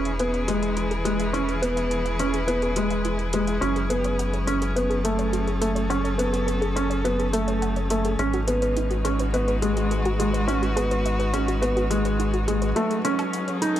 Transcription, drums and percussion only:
0.05 closed hi-hat soft
0.19 closed hi-hat soft
0.34 closed hi-hat soft
0.48 closed hi-hat medium
0.63 closed hi-hat soft
0.77 closed hi-hat soft
0.91 closed hi-hat soft
1.05 closed hi-hat medium
1.20 closed hi-hat soft
1.34 closed hi-hat soft
1.49 closed hi-hat soft
1.63 closed hi-hat medium
1.77 closed hi-hat soft
1.91 closed hi-hat soft
2.06 closed hi-hat soft
2.19 closed hi-hat medium
2.34 closed hi-hat soft
2.48 closed hi-hat soft
2.62 closed hi-hat soft
2.76 closed hi-hat medium
2.90 closed hi-hat soft
3.05 closed hi-hat soft
3.19 closed hi-hat soft
3.33 closed hi-hat medium
3.47 closed hi-hat soft
3.62 closed hi-hat soft
3.76 closed hi-hat soft
3.90 closed hi-hat medium
4.04 closed hi-hat soft
4.19 closed hi-hat soft
4.34 closed hi-hat soft
4.47 closed hi-hat medium
4.62 closed hi-hat soft
4.77 closed hi-hat soft
4.91 closed hi-hat soft
5.05 closed hi-hat medium
5.19 closed hi-hat soft
5.33 closed hi-hat soft
5.48 closed hi-hat soft
5.62 closed hi-hat medium
5.76 closed hi-hat soft
5.90 closed hi-hat soft
6.05 closed hi-hat soft
6.19 closed hi-hat medium
6.34 closed hi-hat soft
6.48 closed hi-hat soft
6.62 closed hi-hat soft
6.77 closed hi-hat medium
6.91 closed hi-hat soft
7.05 closed hi-hat soft
7.20 closed hi-hat soft
7.33 closed hi-hat medium
7.48 closed hi-hat soft
7.62 closed hi-hat soft
7.76 closed hi-hat soft
7.90 closed hi-hat medium
8.05 closed hi-hat soft
8.19 closed hi-hat soft
8.33 closed hi-hat soft
8.48 closed hi-hat medium
8.62 closed hi-hat soft
8.77 closed hi-hat soft
8.91 closed hi-hat soft
9.05 closed hi-hat medium
9.19 closed hi-hat soft
9.34 closed hi-hat soft
9.48 closed hi-hat soft
9.62 closed hi-hat medium
9.77 closed hi-hat soft
9.91 closed hi-hat soft
10.05 closed hi-hat soft
10.20 closed hi-hat medium
10.34 closed hi-hat soft
10.48 closed hi-hat soft
10.63 closed hi-hat soft
10.77 closed hi-hat medium
10.91 closed hi-hat soft
11.06 closed hi-hat soft
11.20 closed hi-hat soft
11.34 closed hi-hat medium
11.48 closed hi-hat soft
11.63 closed hi-hat soft
11.77 closed hi-hat soft
11.91 closed hi-hat medium
12.05 closed hi-hat soft
12.20 closed hi-hat soft
12.34 closed hi-hat soft
12.48 closed hi-hat medium
12.62 closed hi-hat soft
12.76 closed hi-hat soft
12.91 closed hi-hat soft
13.05 closed hi-hat medium
13.19 closed hi-hat soft
13.19 low woodblock medium
13.33 closed hi-hat soft
13.48 closed hi-hat soft
13.62 closed hi-hat medium
13.76 closed hi-hat soft

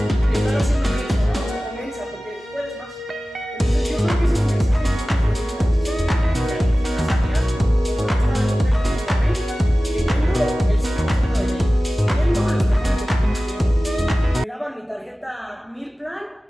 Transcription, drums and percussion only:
0.10 kick loud
0.10 snare medium
0.10 closed hi-hat medium
0.10 shaker soft
0.23 closed hi-hat soft
0.35 snare medium
0.35 open hi-hat loud
0.35 shaker medium
0.48 closed hi-hat soft
0.48 shaker soft
0.60 kick loud
0.60 snare medium
0.60 closed hi-hat medium
0.60 shaker soft
0.73 closed hi-hat soft
0.85 snare medium
0.85 open hi-hat loud
0.85 shaker medium
0.98 closed hi-hat soft
0.98 shaker soft
1.10 kick loud
1.10 snare medium
1.10 closed hi-hat medium
1.10 shaker soft
1.23 closed hi-hat soft
1.35 snare medium
1.35 open hi-hat loud
1.35 shaker medium
1.48 shaker soft
3.60 kick loud
3.60 closed hi-hat medium
3.60 crash loud
3.60 ride medium
3.60 shaker soft
3.85 open hi-hat loud
3.85 shaker medium
3.98 closed hi-hat medium
3.98 shaker soft
4.10 kick loud
4.10 clap loud
4.10 closed hi-hat medium
4.10 ride medium
4.10 shaker soft
4.35 open hi-hat loud
4.35 shaker medium
4.49 closed hi-hat medium
4.49 shaker soft
4.60 kick loud
4.60 closed hi-hat medium
4.60 ride medium
4.60 shaker soft
4.73 clap soft
4.85 open hi-hat loud
4.85 shaker medium
4.99 closed hi-hat medium
4.99 shaker soft
5.10 kick loud
5.10 clap loud
5.10 closed hi-hat medium
5.10 ride medium
5.10 shaker soft
5.35 open hi-hat loud
5.35 shaker medium
5.49 closed hi-hat medium
5.49 shaker soft
5.60 kick loud
5.60 closed hi-hat medium
5.60 ride medium
5.60 shaker soft
5.85 open hi-hat loud
5.85 shaker medium
5.99 closed hi-hat medium
5.99 shaker soft
6.10 kick loud
6.10 clap loud
6.10 closed hi-hat medium
6.10 ride medium
6.10 shaker soft
6.35 open hi-hat loud
6.35 shaker medium
6.49 closed hi-hat medium
6.49 shaker soft
6.60 kick loud
6.60 closed hi-hat medium
6.60 ride medium
6.60 shaker soft
6.85 open hi-hat loud
6.85 shaker medium
6.98 clap soft
6.98 closed hi-hat medium
6.98 shaker soft
7.10 kick loud
7.10 clap loud
7.10 open hi-hat medium
7.10 ride medium
7.10 shaker soft
7.24 kick medium
7.35 open hi-hat loud
7.35 shaker medium
7.48 closed hi-hat medium
7.48 shaker soft
7.60 kick loud
7.60 closed hi-hat medium
7.60 ride medium
7.60 shaker soft
7.85 open hi-hat loud
7.85 shaker medium
7.99 closed hi-hat medium
7.99 shaker soft
8.10 kick loud
8.10 clap loud
8.10 closed hi-hat medium
8.10 ride medium
8.10 shaker soft
8.35 open hi-hat loud
8.35 shaker medium
8.49 closed hi-hat medium
8.49 shaker soft
8.60 kick loud
8.60 closed hi-hat soft
8.60 ride medium
8.60 shaker soft
8.73 clap soft
8.85 open hi-hat loud
8.85 shaker medium
8.98 closed hi-hat medium
8.98 shaker soft
9.10 kick loud
9.10 clap loud
9.10 closed hi-hat medium
9.10 ride medium
9.10 shaker soft
9.35 open hi-hat loud
9.35 shaker medium
9.48 closed hi-hat medium
9.48 shaker soft
9.60 kick loud
9.60 closed hi-hat medium
9.60 ride medium
9.60 shaker soft
9.85 open hi-hat loud
9.85 shaker medium
9.98 closed hi-hat medium
9.98 shaker soft
10.10 kick loud
10.10 clap loud
10.10 closed hi-hat medium
10.10 ride medium
10.10 shaker soft
10.35 open hi-hat loud
10.35 shaker medium
10.48 closed hi-hat medium
10.48 shaker soft
10.60 kick loud
10.60 closed hi-hat medium
10.60 ride medium
10.60 shaker soft
10.85 open hi-hat loud
10.85 shaker medium
10.98 clap soft
10.98 closed hi-hat medium
10.98 shaker soft
11.10 kick loud
11.10 clap loud
11.10 open hi-hat medium
11.10 ride medium
11.10 shaker soft
11.23 kick medium
11.35 open hi-hat loud
11.35 shaker medium
11.48 closed hi-hat medium
11.48 shaker soft
11.60 kick loud
11.60 closed hi-hat medium
11.60 ride medium
11.60 shaker soft
11.85 open hi-hat loud
11.85 shaker medium
11.98 closed hi-hat medium
11.98 shaker soft
12.10 kick loud
12.10 clap loud
12.10 closed hi-hat medium
12.10 ride medium
12.10 shaker soft
12.35 open hi-hat loud
12.35 shaker medium
12.48 closed hi-hat medium
12.48 shaker soft
12.60 kick loud
12.60 closed hi-hat medium
12.60 ride medium
12.60 shaker soft
12.73 clap soft
12.85 open hi-hat loud
12.85 shaker medium
12.98 closed hi-hat medium
12.98 shaker soft
13.10 kick loud
13.10 clap loud
13.10 closed hi-hat medium
13.10 ride medium
13.10 shaker soft
13.35 open hi-hat loud
13.35 shaker medium
13.48 closed hi-hat medium
13.48 shaker soft
13.60 kick loud
13.60 closed hi-hat medium
13.60 ride medium
13.60 shaker soft
13.85 open hi-hat loud
13.85 shaker medium
13.98 closed hi-hat medium
13.98 shaker soft
14.10 kick loud
14.10 clap loud
14.10 closed hi-hat medium
14.10 ride medium
14.10 shaker soft
14.35 open hi-hat loud
14.35 shaker medium

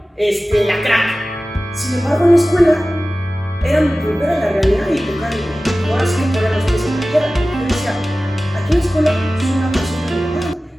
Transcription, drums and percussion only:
4.63 kick medium
4.63 ride medium
4.97 ride medium
5.31 ride medium
5.65 snare medium
5.65 ride medium
5.99 ride medium
6.34 ride medium
6.68 kick medium
6.68 ride medium
7.02 ride medium
7.35 kick medium
7.35 ride medium
7.69 snare loud
7.69 ride medium
8.04 ride medium
8.38 ride medium
8.72 kick loud
8.72 ride medium
9.06 ride medium
9.40 ride medium
9.74 snare loud
9.74 ride medium
10.08 ride medium
10.42 ride medium

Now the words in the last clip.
este, la crack sin embargo, en la escuela era volver a la realidad y tocar, y, y, ahora sí que poner los pies en la tierra, porque yo decía, aquí en la escuela yo soy una persona normal,